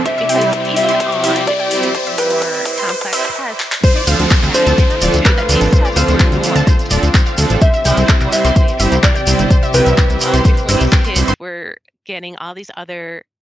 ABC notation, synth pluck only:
X:1
M:4/4
L:1/16
Q:1/4=127
K:Ddor
V:1 name="Synth pluck"
c e g z4 c' c z e z2 g z2 | c e g z4 c' c z e z4 z | [cc'] [dd'] [ff'] z4 [aa'] [cc'] z [dd'] z2 [ff'] z2 | [cc'] [dd'] [ff'] z4 [aa'] [cc'] z [dd'] z2 [ff'] z2 |
[cc'] [ee'] [gg'] z4 c' [cc'] z [ee'] z2 [gg'] z2 | [cc'] [ee'] [gg'] z4 c' [cc'] z e' z [gg'] c' z c' |]